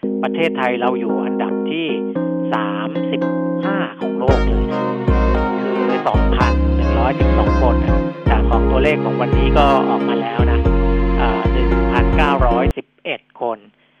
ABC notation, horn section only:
X:1
M:4/4
L:1/16
Q:"Swing 16ths" 1/4=113
K:Abmix
V:1 name="Horn section"
z16 | z16 | [G,EB] z2 [G,Ec]2 z [G,Ec]2 [G,EB] z2 [G,Ec] [E,CA] z [G,EB] z | [A,Fc] z2 [A,Fd]2 z [A,Fd]2 [A,Fc] z2 [A,Fd] z2 [F,DB] z |
z16 | z16 |]